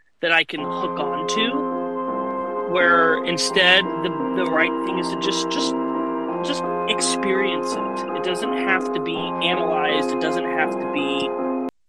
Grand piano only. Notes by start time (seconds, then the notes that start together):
0.58 F2
0.97 F4 G#4
1.35 C4 F4 G#4
1.72 F4 G#4
2.08 C2
2.44 F4 G#4
2.79 C4 F4 G#4
3.15 F4 G#4
3.50 F2
3.85 E4 A#4
4.19 C4 E4 A#4
4.53 E4 A#4
4.89 F2
5.23 E4 A#4
5.58 C4 E4 A#4
5.94 E4 A#4
6.28 F2
6.63 F4 G#4
6.98 C4 F4 G#4
7.35 F4 G#4
7.72 C2
8.08 F4 G#4
8.43 C4 F4 G#4
8.78 F4 G#4
9.15 F2
9.53 F4 G#4
9.88 C4 F4 G#4
10.26 F4 G#4
10.61 C2
10.98 F4 G#4
11.38 C4 F4 G#4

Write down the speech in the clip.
that I can hook onto. Where instead the the right thing is to just just just experience it. It doesn't have to be analyzed. It doesn't have to be